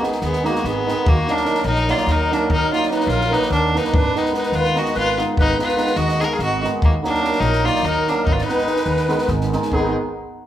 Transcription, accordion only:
0, 0, Header, 1, 2, 480
1, 0, Start_track
1, 0, Tempo, 411805
1, 1245, Time_signature, 7, 3, 24, 8
1, 12202, End_track
2, 0, Start_track
2, 0, Title_t, "Accordion"
2, 0, Program_c, 0, 21
2, 52, Note_on_c, 0, 68, 65
2, 242, Note_off_c, 0, 68, 0
2, 260, Note_on_c, 0, 68, 72
2, 516, Note_off_c, 0, 68, 0
2, 563, Note_on_c, 0, 66, 75
2, 762, Note_off_c, 0, 66, 0
2, 779, Note_on_c, 0, 68, 75
2, 1261, Note_off_c, 0, 68, 0
2, 1274, Note_on_c, 0, 66, 89
2, 1511, Note_off_c, 0, 66, 0
2, 1528, Note_on_c, 0, 70, 77
2, 1925, Note_off_c, 0, 70, 0
2, 1942, Note_on_c, 0, 70, 83
2, 2192, Note_off_c, 0, 70, 0
2, 2202, Note_on_c, 0, 74, 92
2, 2416, Note_off_c, 0, 74, 0
2, 2432, Note_on_c, 0, 70, 83
2, 2692, Note_off_c, 0, 70, 0
2, 2710, Note_on_c, 0, 70, 81
2, 2921, Note_off_c, 0, 70, 0
2, 2940, Note_on_c, 0, 70, 102
2, 3163, Note_off_c, 0, 70, 0
2, 3189, Note_on_c, 0, 74, 74
2, 3373, Note_off_c, 0, 74, 0
2, 3399, Note_on_c, 0, 71, 79
2, 3583, Note_off_c, 0, 71, 0
2, 3592, Note_on_c, 0, 70, 85
2, 3865, Note_on_c, 0, 71, 88
2, 3872, Note_off_c, 0, 70, 0
2, 4084, Note_on_c, 0, 70, 73
2, 4085, Note_off_c, 0, 71, 0
2, 4350, Note_off_c, 0, 70, 0
2, 4381, Note_on_c, 0, 71, 84
2, 4581, Note_off_c, 0, 71, 0
2, 4599, Note_on_c, 0, 71, 89
2, 4842, Note_off_c, 0, 71, 0
2, 4860, Note_on_c, 0, 71, 77
2, 5059, Note_off_c, 0, 71, 0
2, 5076, Note_on_c, 0, 71, 82
2, 5251, Note_off_c, 0, 71, 0
2, 5269, Note_on_c, 0, 71, 96
2, 5548, Note_on_c, 0, 75, 88
2, 5550, Note_off_c, 0, 71, 0
2, 5757, Note_on_c, 0, 71, 95
2, 5766, Note_off_c, 0, 75, 0
2, 6026, Note_off_c, 0, 71, 0
2, 6268, Note_on_c, 0, 71, 102
2, 6505, Note_off_c, 0, 71, 0
2, 6527, Note_on_c, 0, 71, 88
2, 6916, Note_off_c, 0, 71, 0
2, 6941, Note_on_c, 0, 75, 98
2, 7228, Note_off_c, 0, 75, 0
2, 7252, Note_on_c, 0, 77, 91
2, 7252, Note_on_c, 0, 78, 80
2, 7295, Note_off_c, 0, 77, 0
2, 7323, Note_off_c, 0, 78, 0
2, 7362, Note_on_c, 0, 77, 100
2, 7460, Note_off_c, 0, 77, 0
2, 7476, Note_on_c, 0, 75, 75
2, 7729, Note_off_c, 0, 75, 0
2, 7984, Note_on_c, 0, 66, 83
2, 8092, Note_off_c, 0, 66, 0
2, 8261, Note_on_c, 0, 70, 79
2, 8628, Note_off_c, 0, 70, 0
2, 8660, Note_on_c, 0, 70, 96
2, 8930, Note_off_c, 0, 70, 0
2, 8945, Note_on_c, 0, 74, 90
2, 9150, Note_off_c, 0, 74, 0
2, 9155, Note_on_c, 0, 70, 91
2, 9431, Note_off_c, 0, 70, 0
2, 9452, Note_on_c, 0, 70, 85
2, 9657, Note_off_c, 0, 70, 0
2, 9659, Note_on_c, 0, 71, 75
2, 9730, Note_off_c, 0, 71, 0
2, 9735, Note_on_c, 0, 74, 72
2, 9817, Note_off_c, 0, 74, 0
2, 9828, Note_on_c, 0, 71, 101
2, 10833, Note_off_c, 0, 71, 0
2, 11332, Note_on_c, 0, 63, 78
2, 11569, Note_off_c, 0, 63, 0
2, 12202, End_track
0, 0, End_of_file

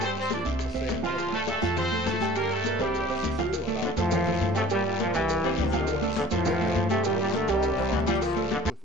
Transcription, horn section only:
0, 0, Header, 1, 2, 480
1, 0, Start_track
1, 0, Tempo, 293112
1, 18, Time_signature, 4, 2, 24, 8
1, 14247, End_track
2, 0, Start_track
2, 0, Title_t, "Horn section"
2, 0, Program_c, 0, 61
2, 59, Note_on_c, 0, 72, 94
2, 61, Note_on_c, 0, 60, 72
2, 158, Note_off_c, 0, 72, 0
2, 159, Note_off_c, 0, 60, 0
2, 296, Note_on_c, 0, 60, 69
2, 300, Note_on_c, 0, 72, 86
2, 502, Note_off_c, 0, 60, 0
2, 504, Note_off_c, 0, 72, 0
2, 528, Note_on_c, 0, 62, 62
2, 528, Note_on_c, 0, 74, 76
2, 737, Note_off_c, 0, 74, 0
2, 738, Note_off_c, 0, 62, 0
2, 1720, Note_on_c, 0, 65, 96
2, 1734, Note_on_c, 0, 53, 70
2, 2157, Note_off_c, 0, 65, 0
2, 2165, Note_off_c, 0, 53, 0
2, 2189, Note_on_c, 0, 69, 89
2, 2192, Note_on_c, 0, 57, 73
2, 2295, Note_off_c, 0, 69, 0
2, 2298, Note_off_c, 0, 57, 0
2, 2434, Note_on_c, 0, 69, 93
2, 2444, Note_on_c, 0, 57, 74
2, 2874, Note_off_c, 0, 69, 0
2, 2880, Note_off_c, 0, 57, 0
2, 2900, Note_on_c, 0, 72, 110
2, 2907, Note_on_c, 0, 60, 79
2, 3347, Note_off_c, 0, 72, 0
2, 3351, Note_off_c, 0, 60, 0
2, 3381, Note_on_c, 0, 69, 98
2, 3392, Note_on_c, 0, 57, 81
2, 3828, Note_off_c, 0, 69, 0
2, 3833, Note_off_c, 0, 57, 0
2, 3865, Note_on_c, 0, 70, 104
2, 3877, Note_on_c, 0, 58, 81
2, 4103, Note_off_c, 0, 70, 0
2, 4109, Note_off_c, 0, 58, 0
2, 4122, Note_on_c, 0, 69, 102
2, 4126, Note_on_c, 0, 57, 82
2, 4592, Note_off_c, 0, 69, 0
2, 4594, Note_off_c, 0, 57, 0
2, 4604, Note_on_c, 0, 67, 89
2, 4605, Note_on_c, 0, 55, 66
2, 5488, Note_off_c, 0, 55, 0
2, 5488, Note_off_c, 0, 67, 0
2, 14247, End_track
0, 0, End_of_file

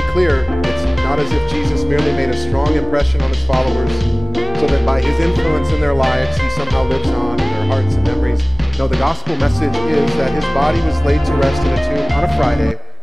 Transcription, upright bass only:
0, 0, Header, 1, 2, 480
1, 0, Start_track
1, 0, Key_signature, -2, "minor"
1, 0, Tempo, 674157
1, 933, Time_signature, 4, 2, 24, 8
1, 9050, End_track
2, 0, Start_track
2, 0, Title_t, "Upright bass"
2, 0, Program_c, 0, 32
2, 0, Note_on_c, 0, 38, 90
2, 567, Note_off_c, 0, 38, 0
2, 598, Note_on_c, 0, 36, 89
2, 684, Note_off_c, 0, 36, 0
2, 938, Note_on_c, 0, 38, 85
2, 1815, Note_off_c, 0, 38, 0
2, 2142, Note_on_c, 0, 36, 87
2, 2838, Note_off_c, 0, 36, 0
2, 2857, Note_on_c, 0, 31, 81
2, 3316, Note_off_c, 0, 31, 0
2, 3345, Note_on_c, 0, 36, 93
2, 3800, Note_off_c, 0, 36, 0
2, 3819, Note_on_c, 0, 38, 93
2, 4517, Note_off_c, 0, 38, 0
2, 4778, Note_on_c, 0, 38, 87
2, 5236, Note_off_c, 0, 38, 0
2, 5264, Note_on_c, 0, 43, 86
2, 5719, Note_off_c, 0, 43, 0
2, 5738, Note_on_c, 0, 36, 90
2, 6088, Note_off_c, 0, 36, 0
2, 6118, Note_on_c, 0, 36, 84
2, 6437, Note_off_c, 0, 36, 0
2, 6697, Note_on_c, 0, 31, 89
2, 7657, Note_off_c, 0, 31, 0
2, 7657, Note_on_c, 0, 38, 89
2, 8248, Note_off_c, 0, 38, 0
2, 8274, Note_on_c, 0, 36, 91
2, 8362, Note_off_c, 0, 36, 0
2, 8614, Note_on_c, 0, 38, 87
2, 9050, Note_off_c, 0, 38, 0
2, 9050, End_track
0, 0, End_of_file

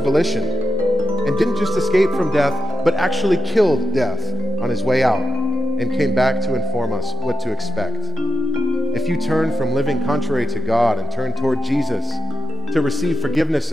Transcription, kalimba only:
0, 0, Header, 1, 2, 480
1, 0, Start_track
1, 0, Tempo, 376884
1, 1032, Time_signature, 12, 3, 24, 8
1, 17004, End_track
2, 0, Start_track
2, 0, Title_t, "Kalimba"
2, 0, Program_c, 0, 108
2, 0, Note_on_c, 0, 57, 85
2, 0, Note_on_c, 0, 69, 76
2, 300, Note_on_c, 0, 74, 62
2, 306, Note_off_c, 0, 57, 0
2, 542, Note_on_c, 0, 64, 76
2, 548, Note_off_c, 0, 69, 0
2, 1024, Note_on_c, 0, 71, 69
2, 1028, Note_off_c, 0, 64, 0
2, 1028, Note_off_c, 0, 74, 0
2, 1265, Note_on_c, 0, 81, 68
2, 1268, Note_on_c, 0, 55, 90
2, 1386, Note_on_c, 0, 83, 75
2, 1493, Note_off_c, 0, 81, 0
2, 1504, Note_on_c, 0, 84, 74
2, 1510, Note_off_c, 0, 71, 0
2, 1614, Note_off_c, 0, 83, 0
2, 1629, Note_on_c, 0, 86, 68
2, 1733, Note_off_c, 0, 84, 0
2, 1746, Note_on_c, 0, 83, 67
2, 1753, Note_off_c, 0, 55, 0
2, 1856, Note_off_c, 0, 86, 0
2, 1869, Note_on_c, 0, 84, 67
2, 1974, Note_off_c, 0, 83, 0
2, 1986, Note_on_c, 0, 55, 77
2, 1986, Note_on_c, 0, 86, 66
2, 2096, Note_off_c, 0, 84, 0
2, 2104, Note_on_c, 0, 88, 76
2, 2215, Note_off_c, 0, 86, 0
2, 2216, Note_on_c, 0, 81, 66
2, 2334, Note_off_c, 0, 88, 0
2, 2344, Note_on_c, 0, 83, 61
2, 2450, Note_off_c, 0, 81, 0
2, 2462, Note_on_c, 0, 84, 67
2, 2473, Note_off_c, 0, 55, 0
2, 2574, Note_off_c, 0, 83, 0
2, 2594, Note_on_c, 0, 86, 67
2, 2694, Note_off_c, 0, 84, 0
2, 2712, Note_on_c, 0, 60, 81
2, 2713, Note_on_c, 0, 84, 68
2, 2820, Note_off_c, 0, 86, 0
2, 2836, Note_on_c, 0, 83, 68
2, 2939, Note_off_c, 0, 84, 0
2, 2959, Note_on_c, 0, 81, 66
2, 3061, Note_off_c, 0, 83, 0
2, 3081, Note_on_c, 0, 79, 69
2, 3183, Note_off_c, 0, 81, 0
2, 3197, Note_off_c, 0, 60, 0
2, 3202, Note_on_c, 0, 83, 65
2, 3304, Note_off_c, 0, 79, 0
2, 3322, Note_on_c, 0, 79, 69
2, 3425, Note_off_c, 0, 83, 0
2, 3442, Note_on_c, 0, 67, 75
2, 3443, Note_on_c, 0, 77, 67
2, 3545, Note_off_c, 0, 79, 0
2, 3556, Note_on_c, 0, 76, 68
2, 3666, Note_off_c, 0, 77, 0
2, 3676, Note_on_c, 0, 74, 62
2, 3782, Note_off_c, 0, 76, 0
2, 3805, Note_on_c, 0, 72, 61
2, 3902, Note_off_c, 0, 74, 0
2, 3923, Note_off_c, 0, 67, 0
2, 3926, Note_on_c, 0, 71, 81
2, 4027, Note_off_c, 0, 72, 0
2, 4043, Note_on_c, 0, 69, 66
2, 4148, Note_off_c, 0, 71, 0
2, 4266, Note_off_c, 0, 69, 0
2, 15673, Note_on_c, 0, 55, 81
2, 15913, Note_on_c, 0, 69, 66
2, 16149, Note_off_c, 0, 55, 0
2, 16386, Note_on_c, 0, 55, 79
2, 16619, Note_off_c, 0, 69, 0
2, 16635, Note_on_c, 0, 69, 63
2, 16863, Note_off_c, 0, 55, 0
2, 17004, Note_off_c, 0, 69, 0
2, 17004, End_track
0, 0, End_of_file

